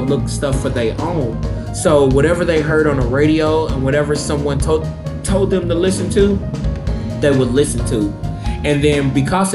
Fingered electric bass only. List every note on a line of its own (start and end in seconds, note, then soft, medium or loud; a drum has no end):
0.07 muted fingered electric bass stroke soft
0.18 0.37 A#1 medium
0.53 0.72 G#1 medium
0.86 0.96 G#1 medium
0.98 muted fingered electric bass stroke soft
1.09 1.28 G#1 medium
1.31 1.60 G#1 medium
1.66 1.75 G#1 medium
1.77 muted fingered electric bass stroke soft
1.88 1.98 G#1 medium
2.11 2.30 D#2 medium
2.45 2.55 D#2 medium
2.68 2.87 C#2 medium
2.90 3.25 G#1 medium
3.25 3.46 F#1 medium
3.46 3.56 G#1 medium
3.58 muted fingered electric bass stroke soft
3.69 3.88 D#2 medium
3.92 muted fingered electric bass stroke soft
4.04 4.13 D#2 medium
4.15 muted fingered electric bass stroke soft
4.26 4.45 D#2 medium
4.49 4.78 D#2 medium
4.83 4.92 D#2 medium
4.94 muted fingered electric bass stroke soft
5.06 5.15 D#2 medium
5.28 5.47 A#1 medium
5.62 5.72 A#1 medium
5.85 6.04 G#2 medium
6.08 6.44 D#2 medium
6.42 6.65 C#2 medium
6.65 6.74 D#2 medium
6.76 muted fingered electric bass stroke soft
6.87 7.06 G#1 medium
7.09 muted fingered electric bass stroke soft
7.21 7.31 G#1 medium
7.44 7.63 G#1 medium
7.66 7.95 G#1 medium
8.00 8.10 G#1 medium
8.11 muted fingered electric bass stroke soft
8.23 8.33 G#1 medium
8.46 8.65 D#2 loud
8.80 8.90 D#2 medium
9.02 9.22 C#2 medium
9.25 9.34 G#1 medium